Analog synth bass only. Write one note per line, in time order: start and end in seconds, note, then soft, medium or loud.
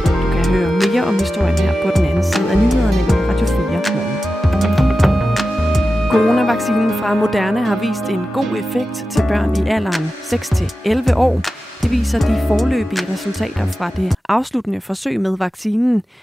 0.06 0.55 F1 loud
0.64 0.71 D#2 soft
1.20 1.28 D#2 soft
1.40 1.72 D#2 loud
1.96 2.13 D#2 medium
2.16 2.31 F2 loud
2.54 2.69 A#1 medium
2.72 3.04 A1 loud
3.09 3.59 A#1 loud
3.68 3.75 F2 soft
4.24 4.32 F2 soft
4.44 4.76 F2 medium
4.99 5.17 F2 loud
5.20 5.35 A#2 loud
5.58 5.77 D#2 medium
5.75 6.08 A1 medium
9.17 9.67 D2 loud
9.76 9.83 F#2 soft
10.31 10.39 F#2 soft
10.52 10.66 F#2 medium
10.90 10.97 E2 soft
11.07 11.39 E2 loud
11.83 12.15 C#2 medium
12.21 12.71 D2 loud
12.80 12.87 F#2 soft
13.35 13.43 F#2 soft
13.56 13.70 F#2 medium
13.94 14.01 E2 soft
14.11 14.15 E2 medium